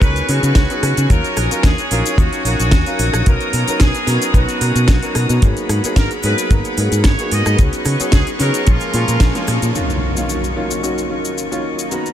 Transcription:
Already playing: B4 G#5 C#6
0.01 C#2 F#3 B3 C#4 D#4 A#4 B4, kick, closed hi-hat, cabasa, shaker
0.16 closed hi-hat, cabasa, shaker
0.28 C#3 F#3 B3 C#4 D#4 F#4 G#4, open hi-hat, cabasa
0.43 C#3, closed hi-hat, cabasa, shaker
0.55 C#2, kick, snare, closed hi-hat, cabasa, shaker
0.70 F#3 B3 C#4 D#4 G#4, closed hi-hat, cabasa, shaker
0.83 C#3, cross-stick, open hi-hat, cabasa
0.97 C#3, closed hi-hat, cabasa, shaker
1.10 D#2 F#3 C#4 D#4 F4 A#4 C#5 D#6, kick, closed hi-hat, cabasa, shaker
1.24 closed hi-hat, shaker
1.37 A#1, cross-stick, open hi-hat, cabasa
1.51 F#3 C#4 D#4 F4 A#4, closed hi-hat, cabasa, shaker
1.63 D#2 G#4, kick, snare, closed hi-hat, cabasa, shaker
1.78 closed hi-hat, cabasa, shaker
1.91 A#1 F#3 C#4 D#4 F4 A#4, open hi-hat, cabasa
2.06 closed hi-hat, cabasa, shaker
2.18 D#2 F#3 C#4 D#4 F4 F#4 C#5, kick, closed hi-hat, cabasa, shaker
2.33 closed hi-hat, cabasa, shaker
2.45 A#1 F#3 C#4 D#4 F#4 A#4 F5, open hi-hat, cabasa
2.60 A#1, closed hi-hat, cabasa, shaker
2.71 D#2, kick, snare, closed hi-hat, cabasa, shaker
2.86 F#3 C#4 D#4 A#4 F5, closed hi-hat, cabasa, shaker
2.99 A#1, open hi-hat, cabasa
3.14 A#1, cross-stick, closed hi-hat, cabasa, shaker
3.26 B1 F#3 B3 C#4 D#4 A#4 A#5, kick, closed hi-hat, cabasa, shaker
3.41 closed hi-hat, shaker
3.53 B2, open hi-hat, cabasa
3.67 F#3 B3 C#4 D#4 A#4, muted fingered electric bass stroke, closed hi-hat, cabasa, shaker
3.80 B1 G#4, kick, snare, closed hi-hat, cabasa, shaker
3.94 closed hi-hat, cabasa, shaker
4.07 B2 F#3 B3 C#4 D#4 A#4, snare, open hi-hat, cabasa
4.22 closed hi-hat, cabasa, shaker
4.34 B1 F#3 B3 C#4 D#4 F#4 B4, kick, closed hi-hat, cabasa, shaker
4.49 closed hi-hat, cabasa, shaker
4.61 B2 F#3 B3 C#4 D#4 A#4, open hi-hat, cabasa
4.76 B2, closed hi-hat, cabasa, shaker
4.88 B1 F#4, kick, snare, closed hi-hat, cabasa, shaker
5.03 F#3 B3 C#4 D#4 A#4, closed hi-hat, cabasa, shaker
5.15 B2, cross-stick, open hi-hat, cabasa
5.29 B2, closed hi-hat, cabasa, shaker
5.42 G#1 F#3 A#3 B3 D#4 G#4 F#5 B5, kick, closed hi-hat, cabasa, shaker
5.57 closed hi-hat, shaker
5.69 G#2, cross-stick, open hi-hat, cabasa
5.84 F#3 A#3 B3 D#4 G#4, muted fingered electric bass stroke, closed hi-hat, cabasa, shaker
5.96 G#1 A#4, kick, snare, closed hi-hat, cabasa, shaker
6.11 closed hi-hat, cabasa, shaker
6.23 G#2 F#3 A#3 B3 D#4 G#4 B4, open hi-hat, cabasa
6.38 closed hi-hat, cabasa, shaker
6.50 G#1 F#3 A#3 B3 D#4 A#4, kick, closed hi-hat, cabasa, shaker
6.65 closed hi-hat, cabasa, shaker
6.77 G#2 F#3 A#3 B3 D#4 G#4, open hi-hat, cabasa
6.92 G#2, closed hi-hat, cabasa, shaker
7.04 G#1 C#5, kick, snare, closed hi-hat, cabasa, shaker
7.19 F#3 A#3 B3 D#4 G#4, closed hi-hat, cabasa, shaker
7.31 G#2 D#5, open hi-hat, cabasa
7.45 G#2, cross-stick, closed hi-hat, cabasa, shaker
7.58 C#2 F#3 B3 C#4 D#4 G#4 B4 C#6, kick, closed hi-hat, cabasa, shaker
7.73 closed hi-hat, cabasa, shaker
7.85 C#3, cross-stick, open hi-hat, cabasa
8.00 F#3 B3 C#4 D#4 G#4, muted fingered electric bass stroke, closed hi-hat, cabasa, shaker
8.12 C#2 G#4, kick, snare, closed hi-hat, cabasa, shaker
8.27 closed hi-hat, cabasa, shaker
8.39 C#3 F#3 B3 C#4 D#4 G#4 A#4, snare, open hi-hat, cabasa
8.54 closed hi-hat, cabasa, shaker
8.66 A#1 F3 G#3 A#3 C#4 F4 G#4 A#4 G#5, kick, closed hi-hat, cabasa, shaker
8.80 closed hi-hat, cabasa, shaker
8.94 A#2 F3 G#3 A#3 C#4 F4, open hi-hat, cabasa
9.08 A#2, closed hi-hat, cabasa, shaker
9.20 A#1, kick, snare, closed hi-hat, cabasa, shaker
9.35 F3 G#3 A#3 C#4 F4, closed hi-hat, cabasa, shaker
9.47 A#2, cross-stick, open hi-hat, cabasa
9.62 A#2, closed hi-hat, cabasa, shaker
9.75 D#3 F#3 A#3 C#4 F4 D#5 C#6, impact, shaker
9.90 shaker
10.16 D#3 F#3 A#3 C#4 F4, shaker
10.29 shaker
10.44 shaker
10.56 D#3 F#3 A#3 C#4 F4
10.71 shaker
10.82 D#3 F#3 A#3 C#4 F#4, shaker
10.98 shaker
11.09 D#3 F#3 A#3 C#4 F4
11.25 shaker
11.38 shaker
11.51 D#3 F#3 A#3 C#4 F4, shaker
11.79 shaker
11.91 D#3 A#3 B3 C#4 F#4 A#5 B5, shaker
12.06 shaker

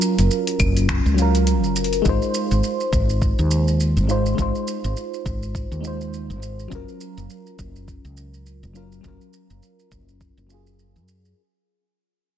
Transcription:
Already playing: F#3 C#4 F4 A#4
0.02 shaker
0.18 F#1, closed hi-hat, shaker
0.31 shaker
0.47 closed hi-hat, shaker
0.60 F#1, kick, claves, shaker
0.77 closed hi-hat, shaker
0.89 finger snap, kick, closed hi-hat, shaker
1.06 C#2, shaker
1.14 F#3 C#4, closed hi-hat, shaker
1.19 F4 A#4
1.35 closed hi-hat, shaker
1.47 closed hi-hat, shaker
1.64 F#1, shaker
1.76 closed hi-hat, shaker
1.84 closed hi-hat
1.93 closed hi-hat, shaker
2.02 G#1 G#3 D#4, kick, shaker
2.07 F4 C5
2.22 shaker
2.34 shaker
2.51 G#1, shaker
2.64 shaker
2.80 shaker
2.93 G#1, kick, shaker
3.10 shaker
3.22 kick, shaker
3.39 D#2, shaker
3.51 shaker
3.68 shaker
3.80 shaker
3.97 G#1, shaker
4.07 G#3 D#4 F4 C5, shaker
4.26 shaker
4.35 G#1 G#3 D#4, kick, shaker
4.40 F4 C5
4.55 shaker
4.68 shaker
4.84 G#1, shaker
4.97 shaker
5.14 shaker
5.26 G#1, kick, shaker
5.43 shaker
5.55 kick, shaker
5.72 D#2, shaker
5.81 G#3 D#4, shaker
5.85 F4 C5
6.01 shaker
6.14 shaker
6.30 G#1, shaker
6.43 shaker
6.59 shaker
6.68 F#1 F#3 C#4, kick, shaker
6.73 F4 A#4
6.89 shaker
7.01 shaker
7.17 F#1, shaker
7.30 shaker
7.47 shaker
7.59 F#1, kick, shaker
7.76 shaker
7.88 kick, shaker
8.05 C#2, shaker
8.17 shaker
8.34 shaker
8.46 shaker
8.63 F#1, shaker
8.73 F#3 C#4 F4 A#4, shaker
8.92 shaker
9.01 F#1 F#3 C#4, kick, shaker
9.06 F4 A#4
9.21 shaker
9.33 shaker
9.50 F#1, shaker
9.63 shaker
9.79 shaker
9.92 F#1, kick, shaker
10.09 shaker
10.21 kick, shaker
10.37 F#1, shaker
10.47 F#3 C#4, shaker
10.52 F4 G#4
10.67 shaker
10.79 shaker
10.96 F#2, shaker
11.08 shaker
11.25 shaker

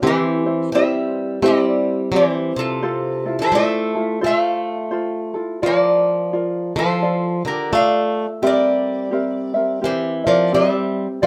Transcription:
0.02 E3 C4 E4 G4 C5
0.07 G4 C5
0.46 C4 E4 C5
0.72 G3 C4 E4 G4 C5 E5
1.42 G3 C4 E4 G4 C5 D5
1.47 G4
2.12 E3 C4 G4 C5
2.16 G4 C5
2.56 C3 F4 A4
2.83 F4 A4 C5
3.25 E4 F4 A4
3.39 E3 A4 C5
3.52 A3 E4 F4 A4 C5 E5
3.56 C5
3.95 E4 F4 A4
4.21 G#3 F4 A4 C5
4.26 C5 E5
4.35 A3 F5
4.91 F4 A4 C5
5.34 E4 F4 A4
5.62 F3 F4 A#4 D5
5.67 A#4
6.33 F4 A#4 D5
6.76 F3 F4 A4 C5
7.02 F4 A4 D5
7.45 D3 F4 G4 A#4
7.71 A3 F4 A4 D5 F5
7.77 D5
8.42 G3 C4 G4 A#4 E5
8.47 A#4 D5
9.11 C4 G4 A#4 E5
9.54 C4 A#4 E5
9.82 E3 C4 G4 A#4 C5 E5
9.86 G4
10.24 F3 C4 A#4 D5 E5
10.52 G3 C4 G4 A#4 C5 E5
11.22 F3 F4 D5

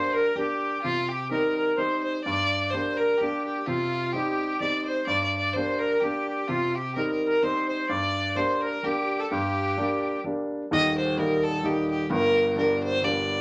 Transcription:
Already playing: G3 A#3 D4 C5
0.14 A#4
0.35 G3 A#3 D4 G4
0.82 C3 F4
1.09 G4
1.30 G3 C4 D#4 A#4
1.57 A#4
1.77 G3 C4 D#4 C5
2.03 C5
2.24 G2 D5
2.70 G3 A#3 D4 C5
2.97 A#4
3.18 G3 A#3 D4 G4
3.45 G4
3.66 C3 F4
4.13 G3 C4 D#4 G4
4.30 G4
4.45 G4
4.60 G3 C4 D#4 D5
4.85 C5
5.07 G2 D5
5.24 D5
5.37 D5
5.53 G3 A#3 D4 C5
5.79 A#4
6.00 G3 A#3 D4 G4
6.28 G4
6.48 C3 F4
6.75 G4
6.95 G3 C4 D#4 A#4
7.11 A#4
7.26 A#4
7.42 G3 C4 D#4 C5
7.68 C5
7.89 G2 D5
8.35 G3 A#3 D4 C5
8.61 A#4
8.83 G3 A#3 D4 G4
9.20 A4
9.30 G2 G4
9.77 G3 A#3 D4
10.24 G3 A#3 D4
10.71 D#1 D#2 D#5
10.98 C5
11.17 G3 A#3 D#4 A#4
11.44 A4
11.63 G3 A#3 D#4 G4
11.90 G4
12.10 G1 G2 A#4
12.55 G3 A#3 D4 A#4
12.83 C5
13.02 G3 A#3 D4 D5

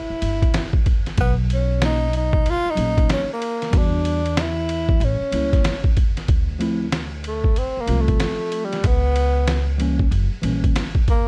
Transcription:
Already playing: E4
0.10 muted upright bass stroke
0.22 G1, ride
0.42 kick, ride
0.54 snare, hi-hat pedal, ride
0.73 kick
0.86 kick, ride
1.06 snare, ride
1.18 B1 B3, kick, ride
1.50 C#4, ride
1.80 F#3 A#3 C#4 D#4, snare, hi-hat pedal, ride
1.85 D#4
2.13 D#4, ride
2.33 kick
2.46 ride
2.50 F4
2.66 muted upright bass stroke
2.70 D#4
2.75 A#1 F#3 A#3 C#4 D#4, ride
2.98 kick, ride
3.09 C#4, snare, hi-hat pedal, ride
3.33 A#3
3.42 ride
3.62 snare, ride
3.70 E2 G3 B3 D4 F#4, kick, ride
3.77 D4
4.05 ride
4.26 ride
4.37 E4, snare, hi-hat pedal, ride
4.69 ride
4.89 kick
5.00 A1, ride
5.04 C#4
5.20 muted upright bass stroke
5.31 C#2 G3 A#3 C#4 E4, ride
5.53 kick, snare, ride
5.64 snare, hi-hat pedal, ride
5.84 kick
5.97 kick, ride
6.17 snare, ride
6.28 D2, kick, ride
6.59 F3 A3 C4 E4, ride
6.92 snare, hi-hat pedal, ride
7.24 A3, ride
7.44 kick
7.56 C4, ride
7.77 A#3, muted upright bass stroke
7.86 C2 F3 A3 C4 F4, ride
8.01 A3
8.08 kick, ride
8.20 snare, hi-hat pedal, ride
8.52 ride
8.65 G3
8.73 snare, ride
8.84 C#2 B3, kick, ride
9.16 ride
9.47 snare, hi-hat pedal, ride
9.78 E3 G3 A#3 C#4, ride
9.99 kick
10.11 F#1, ride
10.32 muted upright bass stroke
10.42 A#1 E3 G3 A#3 C#4, ride
10.64 kick, ride
10.76 snare, hi-hat pedal, ride
10.95 kick
11.08 A#3, kick, ride

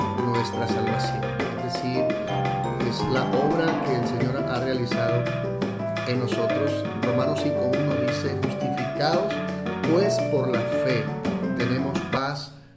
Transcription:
Already playing: G3 G4 B4
0.00 G2 A2 A5, high conga, maracas
0.16 B2 G3 G4 G5 B5, high conga, maracas
0.34 A#2 A#5, high bongo, high conga, high timbale, claves, maracas
0.52 G2 A#3 A#4 C#5 G5, high bongo, high conga, maracas
0.69 G3 G4 G5, high bongo, high conga, high timbale, low timbale, maracas
0.86 C2 A#3 A#4 C5, high bongo, high conga, high timbale, claves, maracas
1.04 high bongo, high conga, maracas
1.22 A#3 A#4 C5, high bongo, high conga, high timbale, maracas
1.39 F2, high bongo, low bongo, high conga, high timbale, low timbale, claves, maracas
1.57 F3 F4 F5, high conga, maracas
1.74 F3 F4 F5, high bongo, high conga, maracas
1.93 D#2 D#5, high bongo, high conga, maracas
2.10 G#3 G#4 C5, high bongo, high conga, high timbale, low timbale, claves, maracas
2.27 C2 G2 F3 F4 F5 G5, high bongo, high conga, high timbale, maracas
2.45 high bongo, high conga, low conga, high timbale, claves, maracas
2.63 A#2 G#3 G#4 C5 A#5, high bongo, high conga, low conga, maracas
2.80 D2, high bongo, low bongo, high conga, high timbale, low timbale, maracas
2.98 G#2 F3 F4 F5 G#5, high conga, maracas
3.15 G2 G5, high bongo, high conga, high timbale, claves, maracas
3.33 A3 A4 C5, high bongo, high conga, high timbale, maracas
3.50 F3 F4 F5, high bongo, high timbale, maracas
3.67 G1 F2 B3 B4 D5 F5, high bongo, high conga, high timbale, claves, maracas
3.85 high bongo, low conga, low timbale, maracas
4.02 B3 B4 D5, high bongo, low conga, low timbale, maracas
4.19 E1, high bongo, low bongo, low conga, low timbale, claves, maracas
4.37 E3 E4 E5, low conga, low timbale, maracas
4.55 E3 E4 E5, high bongo, high conga, maracas
4.73 G3 G4 B4, high bongo, high conga, maracas
4.91 E5, high bongo, high conga, high timbale, low timbale, claves, maracas
5.08 B1 E3 E4 D5 E5, high bongo, high timbale, maracas
5.25 high bongo, high conga, low conga, high timbale, claves, maracas
5.43 G3 G4 B4, high bongo, high conga, maracas
5.61 A1, high bongo, low bongo, high conga, high timbale, low timbale, maracas
5.79 E3 E4 E5, high conga, maracas
5.96 high bongo, high conga, high timbale, claves, maracas
6.14 G3 G4 A4, high bongo, high conga, maracas
6.32 E5, high bongo, high conga, high timbale, low timbale, maracas
6.49 G#1 D#3 D#4 C5 D5, high bongo, high conga, high timbale, claves, maracas
6.67 high bongo, high conga, maracas
6.85 G#1 F#3 F#4 G#4, high bongo, high conga, high timbale, maracas
7.02 G1 D5, high bongo, low bongo, high conga, high timbale, low timbale, claves, maracas
7.20 F#3 F#4 G4 E5, high conga, maracas
7.37 D3 D4 D5, high bongo, high conga, maracas
7.55 G3 F#4 G4, high bongo, high conga, maracas
7.73 D5, high bongo, high conga, high timbale, low timbale, claves, maracas
7.89 G2 D3 D4 D5, high bongo, high conga, high timbale, maracas
8.08 high bongo, high conga, low conga, high timbale, claves, maracas
8.25 G3 F#4 G4, high bongo, high conga, low conga, maracas
8.42 C#2 D5, high bongo, low bongo, high conga, high timbale, low timbale, maracas
8.60 C#3 C#4 C#5 F#5, high conga, maracas
8.77 E5, high bongo, high conga, high timbale, claves, maracas
8.95 E3 E4 G4, high bongo, high conga, maracas
9.13 E5, high bongo, high conga, high timbale, low timbale, maracas
9.30 F#2 D3 D4 D5, high bongo, high conga, high timbale, claves, maracas
9.48 high bongo, high conga, maracas
9.65 F#3 F#4 A#4, high bongo, high conga, high timbale, maracas
9.83 B1 D5, high bongo, low bongo, high timbale, low timbale, claves, maracas
10.00 F#3 F#4 A4 E5, high conga, maracas
10.19 D3 D4 D5, high bongo, high conga, maracas
10.36 F#3 F#4 A4, high bongo, high conga, maracas
10.54 D5, high bongo, high conga, high timbale, low timbale, claves, maracas
10.71 D2 D3 D4 D5, high bongo, high conga, high timbale, maracas
10.89 high bongo, high conga, low conga, high timbale, claves, maracas
11.06 F#3 F#4 A4, high bongo, high conga, maracas
11.25 F#2, high bongo, low bongo, high conga, high timbale, low timbale, maracas
11.42 C3 C4 C5, high conga, maracas
11.60 high bongo, high conga, high timbale, claves, maracas
11.77 E3 E4 F#4, high bongo, high conga, maracas
11.95 high bongo, high conga, high timbale, low timbale, maracas
12.12 B1 B2 B3 B4, high bongo, high conga, high timbale, claves, maracas

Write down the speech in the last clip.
nuestra salvación. Es decir, es la obra que el Señor ha realizado en nosotros. Romanos 5.1 dice, justificados pues por la fe tenemos paz